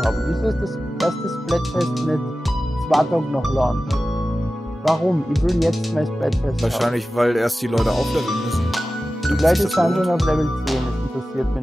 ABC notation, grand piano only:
X:1
M:4/4
L:1/8
Q:"Swing 16ths" 1/4=62
K:Bdor
V:1 name="Grand piano"
[B,,A,CDB]6 [B,,A,CDB]2 | [A,,A,CGB]8 | [B,,A,CDB]8 |]